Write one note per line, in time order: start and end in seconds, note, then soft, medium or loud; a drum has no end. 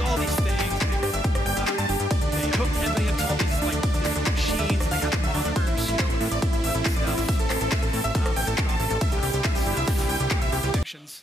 0.00 0.36 F3 medium
0.00 0.36 A3 medium
0.00 0.36 D4 medium
0.05 0.13 D2 medium
0.05 0.15 E5 loud
0.05 0.15 E6 loud
0.05 closed hi-hat medium
0.16 0.24 D2 loud
0.16 0.26 D4 medium
0.16 0.26 D5 medium
0.16 open hi-hat medium
0.27 0.35 D2 medium
0.27 0.36 D4 medium
0.27 0.36 D5 medium
0.27 closed hi-hat medium
0.38 2.09 G3 medium
0.38 2.09 A#3 medium
0.38 2.09 D4 medium
0.38 0.47 D5 loud
0.38 0.47 D6 loud
0.38 kick loud
0.38 closed hi-hat medium
0.49 0.56 G1 medium
0.49 0.58 G4 medium
0.49 0.58 G5 medium
0.49 closed hi-hat medium
0.59 0.67 G1 loud
0.59 0.69 G4 medium
0.59 0.69 G5 medium
0.59 clap medium
0.59 open hi-hat loud
0.70 0.78 G1 medium
0.70 0.80 G4 medium
0.70 0.80 G5 medium
0.70 closed hi-hat medium
0.81 0.90 D5 loud
0.81 0.90 D6 loud
0.81 kick loud
0.81 clap loud
0.81 closed hi-hat medium
0.92 1.00 G1 medium
0.92 1.01 G4 medium
0.92 1.01 G5 medium
0.92 closed hi-hat medium
1.03 1.10 G2 loud
1.03 1.12 G4 medium
1.03 1.12 G5 medium
1.03 cross-stick medium
1.03 open hi-hat medium
1.13 1.21 G1 medium
1.13 1.23 E5 medium
1.13 1.23 E6 loud
1.13 closed hi-hat medium
1.24 1.33 G4 medium
1.24 1.33 G5 medium
1.24 kick loud
1.24 closed hi-hat medium
1.35 1.43 G1 medium
1.35 1.44 G4 medium
1.35 1.44 G5 medium
1.35 cross-stick medium
1.35 closed hi-hat medium
1.46 1.53 G1 loud
1.46 1.55 G5 medium
1.46 1.55 G6 medium
1.46 open hi-hat loud
1.57 1.64 G1 medium
1.57 1.66 G4 medium
1.57 1.66 G5 medium
1.57 closed hi-hat medium
1.67 1.77 G4 medium
1.67 1.77 G5 medium
1.67 clap loud
1.67 closed hi-hat medium
1.78 1.86 G2 medium
1.78 1.87 A5 loud
1.78 1.87 A6 medium
1.78 closed hi-hat medium
1.89 1.97 G1 loud
1.89 1.98 G4 medium
1.89 1.98 G5 medium
1.89 open hi-hat medium
2.00 2.07 G2 loud
2.00 2.09 G4 medium
2.00 2.09 G5 medium
2.00 closed hi-hat medium
2.11 5.53 F3 medium
2.11 8.97 A3 medium
2.11 5.52 D4 medium
2.11 2.20 D5 loud
2.11 2.20 D6 loud
2.11 kick loud
2.11 closed hi-hat medium
2.11 ride medium
2.21 2.29 D2 medium
2.21 2.31 D4 medium
2.21 2.31 D5 medium
2.21 closed hi-hat medium
2.32 2.40 D2 loud
2.32 2.41 D4 medium
2.32 2.41 D5 medium
2.32 open hi-hat loud
2.43 2.51 D2 medium
2.43 2.52 D4 medium
2.43 2.52 D5 medium
2.43 closed hi-hat medium
2.54 2.63 D5 loud
2.54 2.63 D6 loud
2.54 kick loud
2.54 clap loud
2.54 closed hi-hat medium
2.54 ride medium
2.65 2.72 D2 medium
2.65 2.74 D4 medium
2.65 2.74 D5 medium
2.65 closed hi-hat medium
2.75 2.83 D1 loud
2.75 2.85 D4 medium
2.75 2.85 D5 medium
2.75 open hi-hat medium
2.86 2.94 D2 medium
2.86 2.95 E5 medium
2.86 2.95 E6 loud
2.86 closed hi-hat medium
2.97 3.06 D4 medium
2.97 3.06 D5 medium
2.97 kick loud
2.97 closed hi-hat medium
2.97 ride medium
3.08 3.15 D2 medium
3.08 3.17 D4 medium
3.08 3.17 D5 medium
3.08 closed hi-hat medium
3.19 3.26 D2 loud
3.19 3.28 F5 medium
3.19 3.28 F6 loud
3.19 open hi-hat loud
3.29 3.37 D2 medium
3.29 3.39 D4 medium
3.29 3.39 D5 medium
3.29 closed hi-hat medium
3.40 3.49 D4 medium
3.40 3.49 D5 medium
3.40 kick loud
3.40 clap loud
3.40 closed hi-hat medium
3.40 ride medium
3.51 3.58 D2 medium
3.51 3.60 E5 loud
3.51 3.60 E6 medium
3.51 closed hi-hat medium
3.62 3.69 D2 loud
3.62 3.71 D4 medium
3.62 3.71 D5 medium
3.62 open hi-hat medium
3.72 3.80 D2 medium
3.72 3.82 D4 medium
3.72 3.82 D5 medium
3.72 closed hi-hat medium
3.83 3.93 D5 loud
3.83 3.92 D6 loud
3.83 kick loud
3.83 closed hi-hat medium
3.83 ride medium
3.94 4.02 D2 medium
3.94 4.03 D4 medium
3.94 4.03 D5 medium
3.94 closed hi-hat medium
4.05 4.12 D2 loud
4.05 4.14 D4 medium
4.05 4.14 D5 medium
4.05 clap medium
4.05 open hi-hat loud
4.16 4.23 D2 medium
4.16 4.25 D4 medium
4.16 4.25 D5 medium
4.16 closed hi-hat medium
4.26 4.36 D5 loud
4.26 4.36 D6 loud
4.26 kick loud
4.26 clap loud
4.26 closed hi-hat medium
4.26 ride medium
4.37 4.45 D2 medium
4.37 4.46 D4 medium
4.37 4.46 D5 medium
4.37 closed hi-hat medium
4.48 4.56 D1 loud
4.48 4.57 D4 medium
4.48 4.57 D5 medium
4.48 open hi-hat loud
4.59 4.66 D2 medium
4.59 4.68 E5 medium
4.59 4.68 E6 loud
4.59 closed hi-hat medium
4.70 4.79 D4 medium
4.70 4.79 D5 medium
4.70 kick loud
4.70 closed hi-hat medium
4.70 ride medium
4.80 4.88 D2 medium
4.80 4.90 D4 medium
4.80 4.90 D5 medium
4.80 cross-stick medium
4.80 closed hi-hat medium
4.91 4.99 D2 loud
4.91 5.00 F5 medium
4.91 5.00 F6 medium
4.91 open hi-hat loud
5.02 5.10 D2 medium
5.02 5.11 D4 medium
5.02 5.11 D5 medium
5.02 closed hi-hat medium
5.13 5.22 D4 medium
5.13 5.22 D5 medium
5.13 kick loud
5.13 clap loud
5.13 closed hi-hat medium
5.13 ride medium
5.24 5.31 D2 medium
5.24 5.33 E5 loud
5.24 5.33 E6 loud
5.24 closed hi-hat medium
5.34 5.42 D2 loud
5.34 5.44 D4 medium
5.34 5.44 D5 medium
5.34 open hi-hat medium
5.45 5.53 D2 medium
5.45 5.54 D4 medium
5.45 5.54 D5 medium
5.45 closed hi-hat medium
5.56 8.98 E3 medium
5.56 8.98 C4 medium
5.56 5.65 C5 loud
5.56 5.65 C6 loud
5.56 kick loud
5.56 closed hi-hat medium
5.56 ride medium
5.67 5.74 A1 medium
5.67 5.76 E4 medium
5.67 5.76 E5 medium
5.67 closed hi-hat medium
5.77 5.85 A1 loud
5.77 5.87 E4 medium
5.77 5.87 E5 medium
5.77 open hi-hat loud
5.88 5.96 A1 medium
5.88 5.97 E4 medium
5.88 5.98 E5 medium
5.88 closed hi-hat medium
5.99 6.08 C5 loud
5.99 6.08 C6 loud
5.99 kick loud
5.99 clap loud
5.99 closed hi-hat medium
5.99 ride medium
6.10 6.17 A1 medium
6.10 6.19 E4 medium
6.10 6.19 E5 medium
6.10 closed hi-hat medium
6.21 6.28 A2 loud
6.21 6.30 E4 medium
6.21 6.30 E5 medium
6.21 open hi-hat loud
6.31 6.39 A1 loud
6.31 6.41 D5 medium
6.31 6.41 D6 loud
6.31 closed hi-hat medium
6.42 6.51 E4 medium
6.42 6.52 E5 medium
6.42 kick loud
6.42 closed hi-hat medium
6.42 ride medium
6.53 6.61 A1 medium
6.53 6.62 E4 medium
6.53 6.62 E5 medium
6.53 closed hi-hat medium
6.64 6.71 A1 loud
6.64 6.73 E5 medium
6.64 6.73 E6 medium
6.64 open hi-hat loud
6.75 6.82 A1 medium
6.75 6.84 E4 medium
6.75 6.84 E5 medium
6.75 closed hi-hat medium
6.85 6.95 E4 medium
6.85 6.95 E5 medium
6.85 kick loud
6.85 clap loud
6.85 closed hi-hat medium
6.85 ride medium
6.96 7.04 A1 medium
6.96 7.05 D5 medium
6.96 7.05 D6 medium
6.96 closed hi-hat medium
7.07 7.15 A1 loud
7.07 7.16 E4 medium
7.07 7.16 E5 medium
7.07 open hi-hat loud
7.18 7.25 A1 medium
7.18 7.27 E4 medium
7.18 7.27 E5 medium
7.18 closed hi-hat medium
7.29 7.38 E5 loud
7.29 7.38 E6 loud
7.29 kick loud
7.29 closed hi-hat medium
7.29 ride medium
7.39 7.47 A1 medium
7.39 7.49 A4 medium
7.39 7.49 A5 medium
7.39 closed hi-hat medium
7.50 7.58 A1 loud
7.50 7.59 A4 medium
7.50 7.59 A5 medium
7.50 cross-stick medium
7.50 clap medium
7.50 open hi-hat loud
7.61 7.69 A1 medium
7.61 7.70 A4 medium
7.61 7.70 A5 medium
7.61 closed hi-hat medium
7.72 7.81 E5 loud
7.72 7.81 E6 loud
7.72 kick loud
7.72 clap loud
7.72 closed hi-hat medium
7.72 ride medium
7.83 7.90 A1 medium
7.83 7.92 A4 medium
7.83 7.92 A5 medium
7.83 closed hi-hat medium
7.93 8.01 A2 loud
7.93 8.03 A4 medium
7.93 8.03 A5 medium
7.93 open hi-hat loud
8.04 8.12 A1 medium
8.04 8.13 E5 medium
8.04 8.13 E6 loud
8.04 closed hi-hat medium
8.15 8.24 A4 medium
8.15 8.24 A5 medium
8.15 kick loud
8.15 closed hi-hat medium
8.15 ride medium
8.26 8.33 A1 medium
8.26 8.35 A4 medium
8.26 8.35 A5 medium
8.26 cross-stick medium
8.26 closed hi-hat medium
8.36 8.44 A1 loud
8.36 8.46 G5 medium
8.36 8.46 G6 medium
8.36 open hi-hat loud
8.47 8.55 A1 medium
8.47 8.56 A4 medium
8.47 8.57 A5 medium
8.47 closed hi-hat medium
8.58 8.67 A4 medium
8.58 8.67 A5 medium
8.58 kick loud
8.58 clap loud
8.58 closed hi-hat medium
8.58 ride medium
8.69 8.76 A1 medium
8.69 8.78 A5 loud
8.69 8.78 A6 medium
8.69 closed hi-hat medium
8.80 8.87 A1 loud
8.80 8.89 A4 medium
8.80 8.89 A5 medium
8.80 open hi-hat medium
8.90 8.98 A1 medium
8.90 9.00 A4 medium
8.90 9.00 A5 medium
8.90 closed hi-hat medium
9.01 10.72 C3 medium
9.01 10.72 G3 medium
9.01 10.83 A#3 medium
9.01 10.72 D4 medium
9.01 10.72 E4 medium
9.01 9.10 E5 loud
9.01 9.10 E6 loud
9.01 kick loud
9.01 closed hi-hat medium
9.01 ride medium
9.12 9.20 C2 medium
9.12 9.21 G4 medium
9.12 9.21 G5 medium
9.12 closed hi-hat medium
9.23 9.30 C2 loud
9.23 9.32 G4 medium
9.23 9.32 G5 medium
9.23 open hi-hat loud
9.34 9.41 C2 medium
9.34 9.43 G4 medium
9.34 9.43 G5 medium
9.34 closed hi-hat medium
9.44 9.54 E5 loud
9.44 9.54 E6 loud
9.44 kick loud
9.44 clap loud
9.44 closed hi-hat medium
9.44 ride medium
9.55 9.63 C2 medium
9.55 9.64 G4 medium
9.55 9.64 G5 medium
9.55 closed hi-hat medium
9.66 9.74 G1 loud
9.66 9.75 G4 medium
9.66 9.75 G5 medium
9.66 open hi-hat medium
9.77 9.84 C2 medium
9.77 9.86 E5 loud
9.77 9.86 E6 medium
9.77 closed hi-hat medium
9.88 9.97 G4 medium
9.88 9.97 G5 medium
9.88 kick loud
9.88 closed hi-hat medium
9.88 ride medium
9.98 10.06 C2 medium
9.98 10.08 G4 medium
9.98 10.08 G5 medium
9.98 closed hi-hat medium
10.09 10.17 C2 loud
10.09 10.18 G5 loud
10.09 10.18 G6 medium
10.09 open hi-hat loud
10.20 10.28 C2 medium
10.20 10.29 G4 medium
10.20 10.29 G5 medium
10.20 closed hi-hat medium
10.31 10.40 G4 medium
10.31 10.40 G5 medium
10.31 kick loud
10.31 clap loud
10.31 closed hi-hat medium
10.31 ride medium
10.42 10.49 C2 medium
10.42 10.51 E5 medium
10.42 10.51 E6 medium
10.42 closed hi-hat medium
10.52 10.60 C2 loud
10.52 10.62 G4 medium
10.52 10.62 G5 medium
10.52 open hi-hat medium
10.63 10.71 C2 medium
10.63 10.72 G4 medium
10.63 10.72 G5 medium
10.63 closed hi-hat medium
10.74 10.83 D3 medium
10.74 10.83 C4 medium
10.74 10.83 D5 loud
10.74 10.83 D6 loud
10.74 kick loud
10.74 closed hi-hat medium
10.74 ride medium